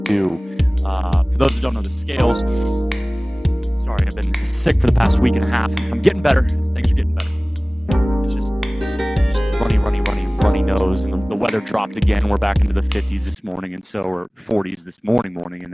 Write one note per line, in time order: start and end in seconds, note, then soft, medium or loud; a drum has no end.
0.00 1.79 G3 medium
0.00 1.80 C4 medium
0.00 1.80 D4 medium
0.00 1.81 D#4 medium
0.00 1.82 A#4 medium
0.06 finger snap loud
0.06 closed hi-hat medium
0.59 1.11 C2 loud
0.59 kick medium
0.78 closed hi-hat medium
1.13 1.86 C2 loud
1.13 kick medium
1.13 closed hi-hat medium
1.49 finger snap loud
1.49 closed hi-hat medium
1.84 2.19 D#2 loud
1.84 closed hi-hat medium
2.17 3.41 A#1 loud
2.17 5.00 G#3 medium
2.17 5.01 C4 medium
2.17 5.02 D#4 medium
2.17 kick loud
2.17 closed hi-hat medium
2.21 5.03 F4 medium
2.21 2.28 A4 medium
2.29 5.06 A#4 medium
2.92 finger snap loud
2.92 closed hi-hat medium
3.45 3.97 A#1 loud
3.45 kick medium
3.63 closed hi-hat medium
3.99 4.67 A#1 loud
3.99 kick medium
3.99 closed hi-hat soft
4.11 closed hi-hat medium
4.23 closed hi-hat medium
4.34 finger snap loud
4.34 closed hi-hat medium
4.70 4.87 F2 loud
4.70 kick medium
4.70 closed hi-hat medium
4.88 5.05 A#2 loud
4.88 kick medium
5.03 6.27 D#2 loud
5.03 7.86 G3 medium
5.03 7.87 A#3 medium
5.03 7.88 D4 medium
5.03 kick loud
5.03 closed hi-hat medium
5.07 7.88 D#4 medium
5.07 7.89 A#4 medium
5.77 finger snap loud
5.77 closed hi-hat medium
6.31 6.82 D#2 loud
6.31 kick medium
6.49 closed hi-hat medium
6.84 7.88 D#2 loud
6.84 kick medium
6.84 closed hi-hat medium
7.20 finger snap loud
7.20 closed hi-hat medium
7.56 closed hi-hat medium
7.89 8.83 G#1 loud
7.89 10.36 G#3 medium
7.89 10.37 C4 medium
7.89 10.38 D4 medium
7.89 kick loud
7.89 closed hi-hat medium
7.93 10.38 G4 medium
7.93 10.39 A#4 medium
8.63 finger snap loud
8.63 closed hi-hat medium
8.81 9.15 C2 medium
8.81 8.98 D#4 medium
8.81 8.98 G4 medium
8.99 9.16 G4 medium
8.99 9.16 A#4 medium
9.16 9.68 G#1 loud
9.16 9.34 A#4 medium
9.16 9.33 D5 medium
9.16 kick medium
9.34 9.51 G#4 medium
9.34 9.51 C5 medium
9.34 closed hi-hat medium
9.52 10.38 F4 medium
9.52 10.38 G#4 medium
9.70 10.39 G#1 loud
9.70 kick medium
9.70 closed hi-hat medium
10.06 finger snap loud
10.06 closed hi-hat medium
10.39 11.27 C2 loud
10.39 13.22 G3 medium
10.39 13.22 C4 medium
10.39 13.23 D4 medium
10.39 kick loud
10.39 closed hi-hat medium
10.43 13.24 D#4 medium
10.43 13.25 A#4 medium
10.77 closed hi-hat medium
11.49 finger snap loud
11.49 closed hi-hat medium
12.02 12.54 C2 loud
12.02 kick medium
12.20 closed hi-hat medium
12.56 13.29 C2 loud
12.56 kick medium
12.56 closed hi-hat medium
12.92 finger snap loud
12.92 closed hi-hat medium
13.27 13.35 D#2 loud
13.27 closed hi-hat medium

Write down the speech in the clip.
do. Uh, for those who don't know the scales, sorry, I've been sick for the past week and a half. I'm getting better. Things are getting better. But it's just just runny, runny, runny, runny nose, and the, the weather dropped again. We're back into the 50s this morning, and so or 40s this morning, morning, and